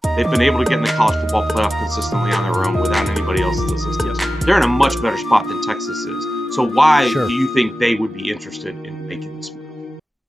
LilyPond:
<<
  \new Staff \with { instrumentName = "Flute" } { \time 4/4 \key ees \minor \tempo 4 = 144 bes''8 d'''8 ees'''4 f'''8 f'''8 ees'''4 | bes''8 d'''8 ees'''4 f'''8 ees'''4 d'''8 | bes''8 d'''8 ees'''4 f'''8 f'''8 d'''4 | bes''8 d'''8 ees'''4 f'''8 ees'''4 d'''8 |
ees'''2. r4 | r1 | }
  \new Staff \with { instrumentName = "Soft synth lead" } { \time 4/4 \key ees \minor ees''4. d''8 ees''2 | f''2~ f''8 ees''8 r4 | r1 | r1 |
r1 | r1 | }
  \new Staff \with { instrumentName = "Ambient pad" } { \time 4/4 \key ees \minor <ees ees' f' bes'>1~ | <ees ees' f' bes'>1 | <bes d'>1~ | <bes d'>1 |
<ees ees' ges' bes'>1~ | <ees ees' ges' bes'>1 | }
  \new Staff \with { instrumentName = "808-style bass" } { \clef bass \time 4/4 \key ees \minor ees,8 ees16 ees,8. ees4 ees,4.~ | ees,4 bes,4 ges,16 bes,16 ees,8 d,16 ees,8. | bes,,8 bes,,16 bes,,8. bes,,4 bes,,4. | r1 |
r1 | r1 | }
  \new DrumStaff \with { instrumentName = "Drums" } \drummode { \time 4/4 hh8. hh16 r8 <hh ss>8 <hc hh>8 hh8 \tuplet 3/2 { hh16 r16 r16 <hh ss>16 hh16 hh16 } | hh8. hh16 r8 <hc hh ss>8 hh16 hh8 hh16 hc16 hh16 <hh ss>8 | hh8. hh16 r8 <hh ss>8 <hc hh>8 hh8 \tuplet 3/2 { hh16 r16 r16 <hh ss>16 hh16 hh16 } | r4 r4 r4 r4 |
r4 r4 r4 r4 | r4 r4 r4 r4 | }
>>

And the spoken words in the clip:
They've been able to get in the college football playoff consistently on their own without anybody else's assistance. Yep. They're in a much better spot than Texas is. So why sure. do you think they would be interested in making this move?